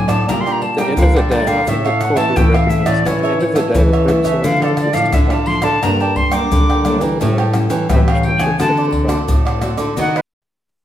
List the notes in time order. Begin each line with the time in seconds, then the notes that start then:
Already playing: A2 F#3 C4 D4 G#5
0.08 A2 A4 C5 D5 A5, pandeiro, tamborim, shaker
0.28 A#2 G3 D4 F4 A#4 D5 G5 A#5, pandeiro, tamborim, shaker, surdo
0.40 C6
0.46 A#4 D5 G5, pandeiro, shaker
0.52 A#5
0.61 A5, muted cavaquinho stroke, pandeiro
0.77 G3 D4 F4 A#4 D5 G5, pandeiro, tamborim, shaker
0.96 A#2 D3 F5, pandeiro, shaker, surdo
1.16 A4 A#4 D5 G5, pandeiro, tamborim, shaker
1.30 G3 D4 F4 A#4 D5 G5, pandeiro, tamborim, shaker
1.47 D3 A#4 D5 F5 G5, pandeiro, shaker
1.67 A2 A3 C#4 E4 A4 C#5 E5, pandeiro, shaker, surdo
1.85 A4 C#5 E5 F5, pandeiro, tamborim, shaker
2.00 F#5, pandeiro, tamborim, shaker
2.16 E3 A3 C#4 E4 A4 C#5 E5 A5, pandeiro, shaker
2.36 A2 E3 E4 A4 C#5 E5 G5, pandeiro, tamborim, shaker, surdo
2.53 A4 C#5 E5 F5, pandeiro, tamborim, shaker
2.69 A3 C#4 E4 E5, pandeiro, shaker
2.86 A2 A4 C#5 D5 E5, pandeiro, tamborim, shaker
3.05 A2 E3 A3 C#4 E4 A4 C#5 E5, pandeiro, tamborim, shaker, surdo
3.23 A4 C#5 E5, pandeiro, shaker
3.39 muted cavaquinho stroke, pandeiro
3.55 A3 C#4 E4 A4 C#5 E5, pandeiro, tamborim, shaker
3.75 E3, pandeiro, shaker, surdo
3.92 A4 C#5 E5, pandeiro, tamborim, shaker
4.08 A3 C#4 E4 A4 C#5 E5, pandeiro, tamborim, shaker
4.24 C#3 A4 C#5 E5, pandeiro, shaker
4.43 D3 F3 A3 E4 A4 D5 F5, pandeiro, shaker, surdo
4.62 A4 D5 F5, pandeiro, tamborim, shaker
4.77 D5, pandeiro, tamborim, shaker
4.93 A2 F3 A3 E4 A4 D5 F5, pandeiro, shaker
5.12 A2 D3 E4 A4 D5 E5 F5, pandeiro, tamborim, shaker, surdo
5.30 A4 D5 F5 A5, pandeiro, tamborim, shaker
5.46 F3 A3 E4 C6, pandeiro
5.62 D3 A4 D5 F5 A5, pandeiro, tamborim, shaker
5.82 G2 G3 A#3 D4 A#4 D5 G5 A#5, pandeiro, tamborim, shaker, surdo
6.00 A#4 D5 G5 A5, pandeiro, shaker
6.16 C6, muted cavaquinho stroke, pandeiro, surdo
6.31 G3 A#3 D4 A#4 D5 G5 D6, pandeiro, tamborim, shaker
6.51 D3, pandeiro, shaker, surdo
6.69 A#4 D5 G5, pandeiro, tamborim, shaker
6.85 G3 A#3 D4 A#4 D5 G5, pandeiro, tamborim, shaker
7.01 E3 A#4 D5 G5, pandeiro, shaker
7.20 A2 G3 C#4 E4 A4 C#5 G5, pandeiro, shaker, surdo
7.38 A4 C#5 G5, pandeiro, tamborim, shaker
7.53 G3 C#4 E4, pandeiro, tamborim, shaker
7.70 E3 A4 C#5 G5, pandeiro, shaker
7.89 A2 E3 G3 C#4 E4 A4 C#5 E5 G5, pandeiro, tamborim, shaker, surdo
8.08 A4 C#5 F5 G5, pandeiro, tamborim, shaker
8.23 G5, pandeiro
8.40 C#3 A4 C#5 G5 G#5, pandeiro, tamborim, shaker
8.58 D3 A3 C4 F#4 A4 C5 D5 A5, pandeiro, tamborim, shaker, surdo
8.77 A4 C5 D5, pandeiro, shaker
8.92 muted cavaquinho stroke, pandeiro, surdo
9.07 A3 C4 F#4 A4 C5 D5, pandeiro, tamborim, shaker
9.28 A2, pandeiro, shaker, surdo
9.45 A4 C5 D5, pandeiro, tamborim, shaker
9.61 A3 C4 F#4 A4 C5 D5, pandeiro, tamborim, shaker
9.77 D3 A4 C5 D5, pandeiro, shaker
9.96 D#3 B3 D#4 F#4 B4 D#5 F#5, pandeiro, shaker, surdo
10.15 B4 D#5 F#5, pandeiro, tamborim, shaker